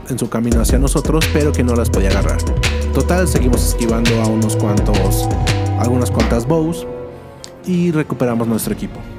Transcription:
0.52 B1 B4, kick, closed hi-hat
0.69 kick, closed hi-hat
0.87 closed hi-hat
0.97 shaker
1.05 kick, closed hi-hat
1.23 E2, clap, closed hi-hat
1.40 closed hi-hat, shaker
1.54 closed hi-hat
1.68 shaker
1.76 closed hi-hat
1.86 mid tom
1.94 kick, closed hi-hat
2.11 kick, clap, closed hi-hat
2.21 mid tom, shaker
2.29 closed hi-hat
2.39 shaker
2.47 B1, kick, closed hi-hat
2.57 mid tom
2.65 D2, clap, closed hi-hat
2.82 closed hi-hat
3.00 closed hi-hat
3.18 closed hi-hat
3.28 mid tom
3.35 E2 E4, kick, closed hi-hat
3.53 kick, closed hi-hat
3.61 B4
3.71 F#5, closed hi-hat
3.81 shaker
3.87 G5, kick, closed hi-hat
4.07 A2, clap, closed hi-hat
4.24 closed hi-hat, shaker
4.42 closed hi-hat
4.52 shaker
4.60 closed hi-hat
4.70 mid tom
4.77 kick, closed hi-hat
4.95 kick, clap, closed hi-hat
5.05 mid tom, shaker
5.13 closed hi-hat
5.23 shaker
5.31 E2, kick, closed hi-hat
5.41 mid tom
5.48 G2, clap, closed hi-hat
5.66 closed hi-hat
5.84 F#2, closed hi-hat
6.02 closed hi-hat
6.12 mid tom
6.20 B1 B3, snare
6.25 F#4
6.31 B4
6.36 D5

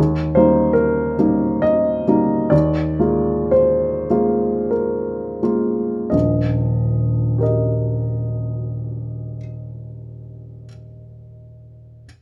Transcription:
0.00 D#2
0.35 G3 A#3 D#4 C5
0.73 A#4
1.18 G3 A#3 D#4
1.62 D#5
2.07 G3 A#3 D#4
2.50 D#2 D5
2.99 G#3 A#3 F4
3.51 C5
4.10 G#3 A#3 F4
4.71 A#4
5.43 G#3 A#3 F4
6.10 D#1 A#1 D#5
7.38 G4 A#4
7.43 D#5

